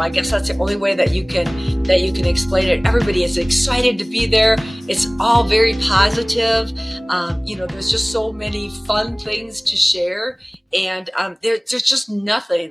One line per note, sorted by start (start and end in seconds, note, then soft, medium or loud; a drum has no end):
0.00 0.25 D2 medium
0.00 1.40 G3 medium
0.00 1.41 C4 medium
0.00 1.42 D4 medium
0.00 1.43 E4 medium
0.00 1.44 B4 medium
0.13 shaker soft
0.29 0.66 C2 medium
0.29 closed hi-hat medium
0.52 shaker medium
0.68 closed hi-hat medium
0.68 shaker medium
0.91 shaker soft
1.06 1.43 B1 medium
1.06 kick medium
1.06 closed hi-hat medium
1.06 shaker medium
1.30 snare soft
1.30 shaker medium
1.44 2.20 C2 loud
1.44 2.18 G#3 medium
1.44 2.22 C4 medium
1.44 2.24 E4 medium
1.44 2.24 G4 medium
1.44 snare loud
1.44 closed hi-hat medium
1.44 shaker medium
1.48 2.25 A#4 medium
1.68 kick medium
1.68 shaker medium
1.85 closed hi-hat medium
2.06 shaker medium
2.19 4.90 G#3 medium
2.19 kick loud
2.23 2.82 F1 loud
2.23 4.92 C4 medium
2.23 closed hi-hat medium
2.23 shaker medium
2.28 4.94 F4 medium
2.48 shaker medium
2.61 closed hi-hat medium
2.61 shaker soft
2.84 3.37 G1 medium
2.84 kick medium
2.84 shaker soft
3.00 snare loud
3.00 closed hi-hat medium
3.00 shaker medium
3.25 shaker soft
3.41 3.78 F1 medium
3.41 closed hi-hat medium
3.63 shaker medium
3.79 closed hi-hat medium
3.79 shaker medium
4.03 shaker soft
4.18 4.55 G1 medium
4.18 closed hi-hat medium
4.18 shaker soft
4.42 shaker medium
4.57 snare loud
4.57 closed hi-hat medium
4.57 shaker medium
4.81 shaker medium
4.95 5.18 F1 medium
4.95 5.34 G#3 medium
4.95 5.31 C4 medium
4.95 closed hi-hat medium
4.99 5.37 F4 medium
5.18 shaker medium
5.30 7.62 G3 medium
5.30 7.63 C4 medium
5.34 5.94 C2 medium
5.34 7.64 D4 medium
5.34 7.65 E4 medium
5.34 5.99 G4 medium
5.34 kick loud
5.34 closed hi-hat medium
5.39 7.67 B4 medium
5.73 closed hi-hat medium
5.96 6.49 D2 medium
5.96 6.54 A4 medium
5.96 kick medium
6.12 snare loud
6.12 closed hi-hat medium
6.53 6.89 C2 medium
6.53 6.60 G4 medium
6.53 closed hi-hat medium
6.78 8.05 E4 medium
6.91 closed hi-hat medium
7.30 7.67 B1 medium
7.30 kick medium
7.30 closed hi-hat medium
7.54 snare soft
7.67 8.43 C2 medium
7.67 8.41 G#3 medium
7.67 8.45 C4 medium
7.67 8.47 E4 medium
7.67 8.47 G4 medium
7.67 snare loud
7.67 closed hi-hat medium
7.71 8.48 A#4 medium
7.92 kick medium
8.08 closed hi-hat medium
8.42 11.52 G#3 medium
8.47 9.05 F1 loud
8.47 11.54 C4 medium
8.47 9.12 G4 medium
8.47 kick loud
8.47 closed hi-hat medium
8.51 11.56 F4 medium
8.85 closed hi-hat medium
9.08 9.60 G1 medium
9.08 kick medium
9.12 9.25 G#4 medium
9.24 9.66 C5 medium
9.24 snare loud
9.24 closed hi-hat medium
9.65 10.01 F1 medium
9.65 9.77 D5 medium
9.65 closed hi-hat medium
10.03 11.17 C5 medium
10.03 closed hi-hat medium
10.42 10.79 G1 medium
10.42 kick medium
10.42 closed hi-hat medium
10.66 snare soft
10.81 snare loud
10.81 closed hi-hat medium
11.20 11.42 F1 medium
11.20 kick medium
11.20 closed hi-hat medium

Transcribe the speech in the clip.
I guess that's the only way that you can that you can explain it. Everybody is excited to be there. It's all very positive. Um, you know, there's just so many fun things to share, and um, there, there's just nothing